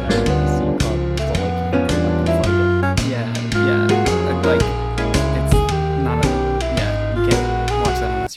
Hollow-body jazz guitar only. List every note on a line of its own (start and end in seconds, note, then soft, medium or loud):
0.00 0.23 F#3 medium
0.00 0.23 B3 medium
0.00 0.23 C#4 medium
1.73 1.88 F3 medium
1.73 1.88 B3 medium
1.73 1.88 C#4 medium
3.89 4.40 F#3 medium
3.89 4.40 A#3 medium
3.89 4.40 F4 medium
3.89 4.40 G#4 medium
4.43 4.58 G#3 medium
4.43 4.59 C#4 medium
4.43 4.59 E4 medium
5.14 5.48 G#3 medium
5.14 5.48 C#4 medium
5.14 5.49 E4 medium
6.23 6.57 D#3 medium
6.23 6.57 B3 medium
6.23 6.57 C#4 medium
6.23 6.57 G4 medium
7.31 7.65 G#3 medium
7.31 7.65 B3 medium
7.31 7.66 F#4 medium
7.31 7.66 A#4 medium